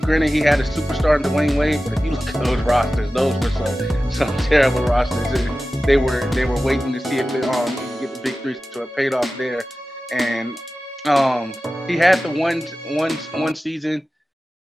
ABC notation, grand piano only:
X:1
M:4/4
L:1/16
Q:"Swing 16ths" 1/4=124
K:F#m
V:1 name="Grand piano"
[F,CFAe] z2 [F,CFAe]4 [F,CFAe] z2 [F,CFAe] z2 [F,CFAe] z2 | [F,CFAe] z2 [F,CFAe]4 [F,CFAe] z2 [F,CFAe] z2 [F,CFAe] z2 | [B,,B,DAc] z2 [B,,B,DAc]4 [B,,B,DAc] z2 [B,,B,DAc] z2 [C,B,DAc] z2 | [C,B,EGc] z2 [C,B,EGc]4 [C,B,EGc] z2 [C,B,EGf] [C,B,EGf] z [C,B,EGe]2 z |
[A,EFc]16- | [A,EFc]16 | [B,,B,DAc]12- [B,,B,DAc]2 [C,B,EGc]2 |]